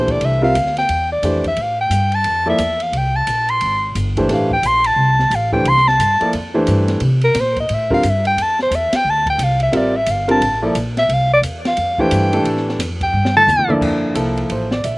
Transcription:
Already playing: upright bass A#1, grand piano E3 A3 D4 G4 C5, soprano saxophone C5
0.08 soprano saxophone D5, kick, ride
0.21 upright bass C2, ride
0.25 soprano saxophone E5
0.42 grand piano G3 C4 F4 A#4 E5, soprano saxophone F5
0.55 upright bass D2, hi-hat pedal, ride
0.66 snare
0.77 soprano saxophone G5, snare, ride
0.89 upright bass E2, ride
1.12 soprano saxophone D5
1.22 upright bass F2, grand piano E3 A3 D4 G4 C5, hi-hat pedal, ride
1.44 soprano saxophone E5, kick, ride
1.56 upright bass A2, ride
1.62 soprano saxophone F5
1.81 soprano saxophone G5
1.90 upright bass G2, hi-hat pedal, ride
2.12 soprano saxophone A5, ride
2.24 upright bass F2, ride
2.46 grand piano F3 A#3 E4 A4 D5, soprano saxophone E5
2.58 upright bass E2, hi-hat pedal, ride
2.80 soprano saxophone F5, ride
2.92 upright bass C2, ride
2.98 soprano saxophone G5
3.16 soprano saxophone A5
3.27 upright bass A#1, hi-hat pedal, ride
3.49 soprano saxophone C6, ride
3.61 upright bass G#1, ride
3.95 upright bass G1, hi-hat pedal, ride
4.17 grand piano E3 A3 D4 G4 C5, kick, ride
4.29 upright bass A1, grand piano E3 A3 D4 G4 C5, snare, ride
4.34 soprano saxophone F5
4.51 soprano saxophone G5, kick
4.63 upright bass A#1, hi-hat pedal, ride
4.67 soprano saxophone C6
4.84 soprano saxophone A5, ride
4.96 upright bass C2
5.19 snare
5.30 upright bass A1, hi-hat pedal, ride
5.35 soprano saxophone F5
5.52 grand piano E3 A3 D4 G4 C5, soprano saxophone G5, kick
5.64 upright bass C2, ride
5.69 soprano saxophone C6
5.77 snare
5.88 soprano saxophone A5, snare
5.99 upright bass G2, hi-hat pedal, ride
6.21 grand piano F3 A#3 E4 A4 D5, muted upright bass stroke, ride
6.33 upright bass F2, ride
6.54 grand piano E3 A3 D4 G4 C5
6.67 upright bass G2, hi-hat pedal, ride
6.88 snare, ride
7.00 upright bass C3, ride
7.21 soprano saxophone A#4, ride
7.35 upright bass A#2, snare, hi-hat pedal, ride
7.40 soprano saxophone C5
7.56 soprano saxophone D#5, kick, ride
7.69 upright bass A2, ride
7.74 soprano saxophone E5
7.90 grand piano D3 G3 C4 F4 A#4, kick
7.94 soprano saxophone F5
8.03 upright bass G2, hi-hat pedal, ride
8.10 soprano saxophone E5
8.25 soprano saxophone G5, ride
8.37 upright bass F2, ride
8.42 soprano saxophone A5
8.59 soprano saxophone C5, snare
8.71 upright bass E2, hi-hat pedal, ride
8.75 soprano saxophone E5
8.92 soprano saxophone G5, muted upright bass stroke, snare, ride
9.05 upright bass D2
9.10 soprano saxophone A5
9.26 soprano saxophone G5, kick, ride
9.38 upright bass C2, hi-hat pedal, ride
9.44 soprano saxophone F5
9.60 soprano saxophone E5, ride
9.72 upright bass A1, grand piano G3 C4 F4 A#4 E5, ride
9.77 soprano saxophone D5
9.97 soprano saxophone E5
10.06 upright bass G1, hi-hat pedal, ride
10.11 soprano saxophone F5
10.28 grand piano D3 G3 C4 F4 A#4, soprano saxophone A5, ride
10.41 upright bass A1, ride
10.62 grand piano F3 A#3 E4 A4 D5
10.75 upright bass A#1, hi-hat pedal, ride
10.97 soprano saxophone E5, snare, ride
11.09 upright bass C2, ride
11.13 soprano saxophone F5
11.34 soprano saxophone D5
11.42 upright bass E2, hi-hat pedal, ride
11.65 soprano saxophone F5, snare, ride
11.77 upright bass F2, ride
11.98 grand piano E3 A3 D4 G4 C5, soprano saxophone G5, kick
12.11 upright bass G2, hi-hat pedal, ride
12.33 grand piano E3 A3 D4 G4 A4, ride
12.44 upright bass A2, ride
12.57 snare
12.69 snare
12.78 upright bass F2, snare, hi-hat pedal, ride
13.01 soprano saxophone G5, kick, ride
13.13 upright bass G2
13.25 snare
13.36 soprano saxophone A5, mid tom
13.47 upright bass E2, hi-hat pedal, mid tom
13.59 mid tom
13.68 grand piano G2 F3 A#3 E4 A4 D5, mid tom
13.81 upright bass F2, kick, crash
14.15 upright bass C2, grand piano F3 A#3 E4 A4, hi-hat pedal, ride
14.37 ride
14.50 upright bass A1, grand piano C5, ride
14.71 grand piano D5, snare
14.84 upright bass A#1, grand piano E5, hi-hat pedal, ride

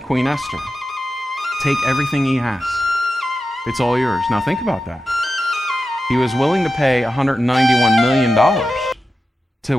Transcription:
0.16 erhu C6
0.25 erhu D#6
0.34 erhu C6
0.42 erhu D#6
0.49 erhu C6
0.58 erhu D#6
0.67 erhu C6
0.74 erhu D#6
0.82 erhu C6
0.89 erhu D#6
0.97 erhu C6
1.37 erhu D#6
1.45 erhu F6
1.52 erhu D#6
2.62 erhu F6
3.22 erhu C6
3.36 erhu A#5
3.51 erhu C6
3.66 erhu C6
3.82 erhu A#5
5.07 erhu F6
5.23 erhu G6
5.38 erhu F6
5.53 erhu D#6
5.70 erhu C6
5.83 erhu A#5
5.98 erhu C6
6.13 erhu A#5
6.27 erhu G5
7.52 xiao G5, erhu G5
7.96 xiao F5, erhu F5
8.13 erhu D#5, xiao D#5
8.56 erhu A#4, xiao A#4
8.70 erhu C5, xiao C5
8.78 xiao D#5
8.86 xiao C5

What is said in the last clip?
Queen Esther. Take everything he has, it's all yours. Now, think about that. He was willing to pay $191 million to